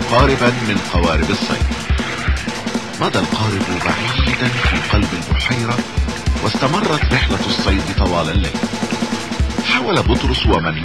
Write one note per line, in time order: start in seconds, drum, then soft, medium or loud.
0.00 snare medium
0.09 closed hi-hat medium
0.19 kick loud
0.19 closed hi-hat medium
0.28 snare soft
0.38 closed hi-hat medium
0.46 snare loud
0.46 closed hi-hat medium
0.56 snare medium
0.65 closed hi-hat medium
0.75 snare soft
0.85 closed hi-hat medium
0.95 kick medium
1.03 snare loud
1.03 closed hi-hat medium
1.14 kick medium
1.22 snare loud
1.22 closed hi-hat medium
1.33 snare loud
1.33 closed hi-hat medium
1.41 snare loud
1.41 closed hi-hat medium
1.51 snare loud
1.51 closed hi-hat medium
1.60 kick loud
1.60 closed hi-hat medium
1.71 snare medium
1.80 closed hi-hat medium
1.89 kick medium
1.98 snare loud
1.98 closed hi-hat medium
2.09 snare soft
2.18 closed hi-hat medium
2.27 kick medium
2.37 closed hi-hat medium
2.47 snare soft
2.55 closed hi-hat medium
2.66 snare soft
2.74 snare loud
2.74 closed hi-hat medium
2.93 closed hi-hat medium
3.03 closed hi-hat soft
3.14 closed hi-hat medium
3.22 snare soft
3.32 snare loud
3.32 closed hi-hat medium
3.42 snare medium
3.50 closed hi-hat medium
3.60 snare loud
3.60 closed hi-hat medium
3.70 snare medium
3.80 closed hi-hat medium
3.89 snare loud
3.89 closed hi-hat medium
3.98 snare soft
4.08 closed hi-hat medium
4.18 kick loud
4.27 snare loud
4.27 closed hi-hat medium
4.45 snare loud
4.45 closed hi-hat medium
4.55 snare soft
4.64 kick loud
4.64 closed hi-hat medium
4.74 snare medium
4.84 closed hi-hat medium
4.93 kick loud
5.02 snare loud
5.02 closed hi-hat medium
5.12 snare soft
5.22 closed hi-hat medium
5.31 kick medium
5.40 closed hi-hat medium
5.50 snare soft
5.59 closed hi-hat medium
5.70 snare soft
5.78 snare loud
5.78 closed hi-hat medium
5.97 kick medium
5.97 closed hi-hat medium
6.08 snare soft
6.17 closed hi-hat medium
6.26 kick loud
6.26 closed hi-hat medium
6.35 snare soft
6.46 closed hi-hat medium
6.54 snare loud
6.54 closed hi-hat medium
6.65 snare medium
6.73 closed hi-hat medium
6.83 snare soft
6.93 closed hi-hat medium
7.02 kick loud
7.11 snare loud
7.11 closed hi-hat medium
7.21 kick medium
7.30 snare loud
7.30 closed hi-hat medium
7.40 snare loud
7.40 closed hi-hat medium
7.50 snare loud
7.50 closed hi-hat medium
7.59 snare loud
7.59 closed hi-hat medium
7.68 kick loud
7.68 closed hi-hat medium
7.78 snare medium
7.87 closed hi-hat medium
7.97 kick medium
8.06 snare loud
8.06 closed hi-hat loud
8.17 snare soft
8.25 closed hi-hat medium
8.35 kick loud
8.44 closed hi-hat medium
8.54 snare soft
8.63 snare loud
8.63 closed hi-hat medium
8.73 snare loud
8.73 closed hi-hat medium
8.82 snare loud
8.82 closed hi-hat medium
8.92 snare loud
8.92 closed hi-hat medium
9.01 snare loud
9.01 closed hi-hat medium
9.11 snare loud
9.11 closed hi-hat medium
9.20 closed hi-hat medium
9.31 snare soft
9.39 kick loud
9.39 closed hi-hat medium
9.49 snare soft
9.58 snare loud
9.58 closed hi-hat medium
9.69 snare medium
9.96 closed hi-hat medium
10.06 kick medium
10.15 snare loud
10.15 closed hi-hat medium
10.25 kick loud
10.34 closed hi-hat medium
10.44 kick medium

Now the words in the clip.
قاربا من قوارب الصيد. مضى القارب بعيدا في قلب البحيرة واستمرت رحلة الصيد طوال الليل. حاول بطرس ومن